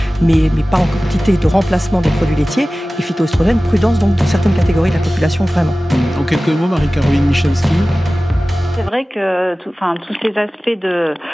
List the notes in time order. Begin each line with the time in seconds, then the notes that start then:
Already playing: G1 F3 F4
0.15 ride
0.33 kick, ride
0.76 snare, ride, shaker
1.02 snare
1.19 ride
1.44 kick
1.61 ride
1.86 ride
2.04 G1, snare, ride
2.47 ride, shaker
2.90 ride
3.33 F1, kick, ride
3.76 ride
4.01 ride
4.19 snare, ride, shaker
4.46 snare
4.61 kick, ride
4.88 snare
5.04 open hi-hat
5.47 ride
5.90 snare, ride, shaker
6.33 snare, ride
6.77 F1, ride
7.02 snare, ride
7.45 ride
7.62 snare, ride, shaker
7.89 snare
8.06 ride
8.30 kick
8.49 ride
8.74 ride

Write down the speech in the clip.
mais, mais pas en quantité de remplacement des produits laitiers. Et phytoestrogène, prudence donc dans certaines catégories de la population, vraiment. Hmm. En quelques mots, Marie-Caroline Michalski? C'est vrai que enfin, tous ces aspects de,